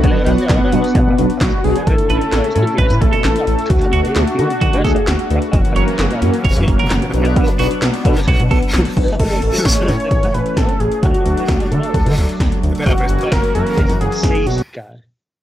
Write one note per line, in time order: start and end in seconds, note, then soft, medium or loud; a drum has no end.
0.00 0.17 F#3 medium
0.00 0.17 B3 medium
0.00 1.41 B3 loud
0.00 0.17 D4 medium
0.00 1.85 D4 medium
0.00 0.17 F#4 medium
0.00 1.83 F#4 medium
0.00 1.85 B4 medium
0.00 1.85 F#5 loud
0.00 kick loud
0.00 closed hi-hat medium
0.26 0.35 B1 loud
0.26 0.38 F#3 medium
0.26 0.38 B3 medium
0.26 0.38 D4 medium
0.26 0.38 F#4 medium
0.26 closed hi-hat medium
0.38 closed hi-hat medium
0.49 0.58 B1 loud
0.49 kick loud
0.49 snare loud
0.49 clap medium
0.49 closed hi-hat medium
0.72 0.81 B2 loud
0.72 0.84 F#3 loud
0.72 0.84 B3 medium
0.72 0.84 D4 medium
0.72 0.84 F#4 loud
0.72 closed hi-hat medium
0.84 closed hi-hat medium
0.95 1.03 B1 loud
0.95 kick loud
0.95 closed hi-hat medium
1.07 1.15 B2 loud
1.18 1.27 B1 loud
1.18 1.30 F#3 medium
1.18 1.30 B3 medium
1.18 1.30 D4 medium
1.18 1.30 F#4 loud
1.18 closed hi-hat medium
1.30 closed hi-hat medium
1.41 1.49 B1 loud
1.41 1.66 F#4 loud
1.41 kick loud
1.41 snare loud
1.41 clap loud
1.41 closed hi-hat medium
1.64 1.72 B1 loud
1.64 1.76 F#3 medium
1.64 1.76 B3 medium
1.64 1.76 D4 medium
1.64 1.76 F#4 loud
1.64 1.86 G#4 loud
1.64 open hi-hat medium
1.76 closed hi-hat medium
1.87 1.95 A1 loud
1.87 5.50 A3 medium
1.87 3.68 C#4 medium
1.87 3.68 E4 loud
1.87 2.52 A4 loud
1.87 kick loud
1.87 closed hi-hat medium
1.98 closed hi-hat medium
2.10 2.18 A1 loud
2.10 2.22 A3 medium
2.10 2.22 C#4 medium
2.10 2.22 E4 medium
2.10 2.22 A4 medium
2.10 2.17 B4 medium
2.10 closed hi-hat medium
2.21 closed hi-hat medium
2.32 2.41 A1 loud
2.32 snare loud
2.32 clap medium
2.32 closed hi-hat medium
2.44 closed hi-hat medium
2.55 2.64 A2 loud
2.55 2.67 A3 medium
2.55 2.67 C#4 medium
2.55 2.67 E4 medium
2.55 2.77 A4 loud
2.55 2.67 A4 medium
2.55 closed hi-hat medium
2.67 closed hi-hat soft
2.78 2.87 A1 loud
2.78 3.02 B4 loud
2.78 2.85 B4 medium
2.78 kick medium
2.78 closed hi-hat medium
2.90 2.98 A2 loud
2.90 closed hi-hat medium
3.01 3.10 A1 loud
3.01 3.13 A3 medium
3.01 3.13 C#4 medium
3.01 3.13 E4 medium
3.01 3.23 A4 loud
3.01 3.13 A4 medium
3.01 kick loud
3.01 closed hi-hat medium
3.13 3.26 A4 medium
3.13 closed hi-hat medium
3.24 3.33 A1 loud
3.24 3.45 A4 loud
3.24 snare loud
3.24 clap loud
3.24 closed hi-hat medium
3.36 closed hi-hat medium
3.46 3.56 A1 loud
3.46 3.59 A3 medium
3.46 3.59 C#4 medium
3.46 3.59 E4 medium
3.46 3.71 A4 loud
3.46 3.59 A4 medium
3.46 closed hi-hat medium
3.59 closed hi-hat medium
3.69 3.78 D2 loud
3.69 5.51 D4 medium
3.69 4.38 F#4 loud
3.69 7.10 F#4 medium
3.69 kick loud
3.69 closed hi-hat medium
3.81 closed hi-hat soft
3.93 4.01 D2 loud
3.93 4.05 A3 medium
3.93 4.05 D4 medium
3.93 4.05 F#4 medium
3.93 4.00 F#4 medium
3.93 4.05 A4 medium
3.93 closed hi-hat medium
4.05 closed hi-hat medium
4.16 4.24 D2 loud
4.16 snare loud
4.16 clap medium
4.16 closed hi-hat medium
4.27 closed hi-hat medium
4.38 4.47 D3 loud
4.38 4.51 A3 medium
4.38 4.51 D4 medium
4.38 4.81 F#4 loud
4.38 4.50 F#4 medium
4.38 4.51 A4 medium
4.38 closed hi-hat medium
4.50 closed hi-hat medium
4.61 4.70 D2 loud
4.61 4.75 F#4 medium
4.61 kick loud
4.61 closed hi-hat medium
4.73 4.81 D3 loud
4.73 closed hi-hat medium
4.84 4.93 D2 loud
4.84 4.96 A3 medium
4.84 4.96 D4 medium
4.84 4.96 F#4 medium
4.84 5.09 G#4 loud
4.84 4.96 A4 medium
4.84 4.91 A4 medium
4.84 kick loud
4.84 closed hi-hat medium
4.96 closed hi-hat medium
5.07 5.16 D2 loud
5.07 5.42 F#4 medium
5.07 snare loud
5.07 clap medium
5.07 closed hi-hat medium
5.19 closed hi-hat medium
5.30 5.39 D2 loud
5.30 5.42 A3 medium
5.30 5.42 D4 medium
5.30 5.42 F#4 medium
5.30 5.42 B4 medium
5.30 closed hi-hat medium
5.42 closed hi-hat medium
5.53 5.61 F#1 loud
5.53 7.12 E3 medium
5.53 9.16 F#3 medium
5.53 7.12 A#3 medium
5.53 7.12 C#4 medium
5.53 kick loud
5.53 closed hi-hat medium
5.65 closed hi-hat soft
5.76 5.84 F#1 loud
5.76 5.88 A#3 medium
5.76 5.88 C#4 medium
5.76 5.88 F#4 medium
5.76 5.88 A#4 loud
5.76 5.83 C#5 medium
5.76 closed hi-hat medium
5.88 closed hi-hat medium
5.99 6.07 F#1 loud
5.99 snare loud
5.99 clap medium
5.99 closed hi-hat medium
6.11 closed hi-hat medium
6.22 6.30 F#2 loud
6.22 6.34 A#3 medium
6.22 6.34 C#4 medium
6.22 6.34 F#4 medium
6.22 6.34 A#4 loud
6.22 closed hi-hat medium
6.34 closed hi-hat soft
6.45 6.53 F#1 loud
6.45 6.52 C#5 medium
6.45 kick loud
6.45 closed hi-hat medium
6.56 6.65 F#2 loud
6.56 closed hi-hat medium
6.68 6.76 F#1 loud
6.68 6.80 A#3 medium
6.68 6.79 C#4 medium
6.68 6.79 F#4 medium
6.68 6.80 A#4 loud
6.68 kick loud
6.68 closed hi-hat medium
6.79 6.93 A#4 medium
6.79 closed hi-hat medium
6.90 6.99 F#1 loud
6.90 snare loud
6.90 clap medium
6.90 closed hi-hat medium
7.02 closed hi-hat medium
7.13 7.38 B1 loud
7.13 9.17 B3 medium
7.13 7.50 B3 loud
7.13 9.17 D4 medium
7.13 7.50 D4 medium
7.13 7.50 F#4 medium
7.13 7.50 B4 loud
7.13 closed hi-hat medium
7.25 closed hi-hat medium
7.36 kick loud
7.36 closed hi-hat medium
7.48 closed hi-hat soft
7.59 7.68 B1 loud
7.59 7.71 B3 medium
7.59 7.71 D4 medium
7.59 7.71 F#4 medium
7.59 7.66 F#4 medium
7.59 7.71 B4 loud
7.59 closed hi-hat medium
7.71 closed hi-hat medium
7.82 7.90 B1 loud
7.82 snare loud
7.82 clap medium
7.82 closed hi-hat medium
7.94 closed hi-hat medium
8.05 8.13 B2 loud
8.05 8.17 B3 medium
8.05 8.17 D4 medium
8.05 8.17 F#4 medium
8.05 8.17 B4 loud
8.05 kick medium
8.05 closed hi-hat medium
8.17 closed hi-hat soft
8.28 8.36 B1 loud
8.28 8.42 F#4 medium
8.28 kick medium
8.28 closed hi-hat medium
8.39 8.48 B2 loud
8.39 closed hi-hat medium
8.51 8.59 B1 loud
8.51 8.63 B3 medium
8.51 8.63 D4 medium
8.51 8.63 F#4 medium
8.51 8.58 A4 medium
8.51 8.63 B4 loud
8.51 kick loud
8.51 closed hi-hat medium
8.63 closed hi-hat medium
8.74 8.82 B1 loud
8.74 snare loud
8.74 clap loud
8.74 closed hi-hat medium
8.85 closed hi-hat medium
8.97 9.05 B1 loud
8.97 9.09 B3 medium
8.97 9.09 D4 medium
8.97 9.08 F#4 medium
8.97 9.09 B4 loud
8.97 kick medium
8.97 open hi-hat medium
9.08 closed hi-hat medium
9.19 9.28 A1 loud
9.19 11.01 E3 medium
9.19 12.82 A3 medium
9.19 11.01 C#4 medium
9.19 9.67 A4 loud
9.19 kick loud
9.19 closed hi-hat medium
9.19 crash medium
9.31 closed hi-hat soft
9.42 9.51 A1 loud
9.42 closed hi-hat medium
9.54 closed hi-hat medium
9.65 9.74 A1 loud
9.65 9.88 C#5 loud
9.65 kick loud
9.65 snare loud
9.65 closed hi-hat medium
9.77 closed hi-hat medium
9.88 9.97 A2 loud
9.88 10.35 C#5 loud
9.88 closed hi-hat medium
10.00 closed hi-hat soft
10.11 10.19 A1 loud
10.11 kick loud
10.11 closed hi-hat medium
10.23 10.31 A2 loud
10.23 closed hi-hat medium
10.34 10.42 A1 loud
10.34 10.59 B4 loud
10.34 closed hi-hat medium
10.46 closed hi-hat soft
10.57 10.65 A1 loud
10.57 10.81 A4 loud
10.57 kick loud
10.57 snare loud
10.57 closed hi-hat medium
10.69 closed hi-hat medium
10.80 10.88 A1 loud
10.80 11.04 G#4 medium
10.80 closed hi-hat medium
10.92 closed hi-hat medium
11.03 11.11 D2 loud
11.03 14.43 F#3 medium
11.03 12.84 D4 medium
11.03 11.71 F#4 loud
11.03 kick loud
11.03 closed hi-hat medium
11.14 closed hi-hat soft
11.26 11.34 D2 loud
11.26 closed hi-hat medium
11.37 closed hi-hat medium
11.48 11.57 D2 loud
11.48 kick loud
11.48 snare loud
11.48 closed hi-hat medium
11.60 closed hi-hat medium
11.71 11.80 D3 medium
11.71 12.36 A4 medium
11.71 closed hi-hat medium
11.83 closed hi-hat soft
11.94 12.03 D2 loud
11.94 kick loud
11.94 closed hi-hat medium
12.06 12.14 D3 loud
12.06 closed hi-hat medium
12.18 12.26 D2 loud
12.18 closed hi-hat medium
12.29 closed hi-hat soft
12.40 12.48 D2 loud
12.40 kick loud
12.40 snare loud
12.40 closed hi-hat medium
12.52 closed hi-hat medium
12.63 12.72 D2 loud
12.63 closed hi-hat medium
12.75 closed hi-hat medium
12.86 12.94 F#1 loud
12.86 14.45 E3 medium
12.86 14.45 A#3 medium
12.86 14.45 C#4 medium
12.86 14.45 F#4 medium
12.86 13.29 F#4 loud
12.86 kick loud
12.86 closed hi-hat medium
12.98 closed hi-hat soft
13.09 13.17 F#1 loud
13.09 closed hi-hat medium
13.21 closed hi-hat medium
13.32 13.40 F#1 loud
13.32 13.53 A#4 loud
13.32 kick loud
13.32 snare loud
13.32 closed hi-hat medium
13.44 closed hi-hat medium
13.55 13.63 F#2 medium
13.55 13.97 A#4 loud
13.55 closed hi-hat medium
13.67 closed hi-hat soft
13.77 13.86 F#1 loud
13.77 kick loud
13.77 closed hi-hat medium
13.89 13.97 F#2 loud
13.89 closed hi-hat medium
14.01 14.09 F#1 medium
14.01 14.22 G#4 loud
14.01 closed hi-hat medium
14.12 closed hi-hat soft
14.23 14.32 F#1 loud
14.23 14.48 G#4 loud
14.23 kick loud
14.23 snare loud
14.23 closed hi-hat medium
14.35 closed hi-hat medium
14.46 14.63 B1 loud
14.46 14.63 F#3 medium
14.46 14.63 B3 medium
14.46 14.63 D4 medium
14.46 14.63 F#4 medium
14.46 closed hi-hat medium
14.58 closed hi-hat medium